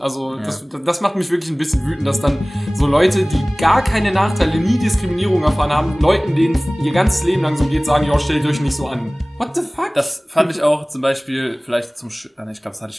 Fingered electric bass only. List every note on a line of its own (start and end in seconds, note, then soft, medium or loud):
1.74 1.91 G#1 loud
2.01 2.18 G#2 loud
2.28 2.45 G#1 medium
2.55 2.63 G#2 medium
2.69 2.77 G#2 medium
2.81 2.98 G#1 medium
3.08 3.25 G#2 loud
3.34 3.51 G#2 loud
3.61 3.78 G1 medium
3.88 4.04 G#1 loud
4.15 4.43 G#2 medium
4.41 4.58 G#1 loud
4.67 4.76 G#2 loud
4.82 4.90 G#2 medium
4.94 5.11 G#1 medium
5.21 5.38 G#2 loud
5.48 5.64 G#2 medium
5.74 5.91 C2 medium
6.01 6.18 C#2 loud
6.28 6.44 C#3 medium
6.55 6.71 C#2 loud
6.81 6.90 C#3 medium
6.95 7.03 C#3 loud
7.07 7.24 C#2 medium
7.35 7.51 C#3 loud
7.61 7.77 C#3 medium
7.88 8.05 C2 medium
8.14 8.31 C#2 loud
8.41 8.58 C#3 medium
8.68 8.85 C#2 medium
8.94 9.03 C#3 medium
9.08 9.16 C#3 medium
9.21 9.37 C#2 medium
9.47 9.64 C#3 loud
9.74 9.91 C#3 loud
10.01 10.18 C2 medium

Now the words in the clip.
Also, Ja. das, das macht mich wirklich ein bisschen wütend, dass dann so Leute, die gar keine Nachteile, nie Diskriminierung erfahren haben, Leuten, denen es ihr ganzes Leben lang so geht, sagen, ja, stellt euch nicht so an. What the fuck? Das fand ich auch zum Beispiel vielleicht zum, Sch- ah, ich glaube, das hatte ich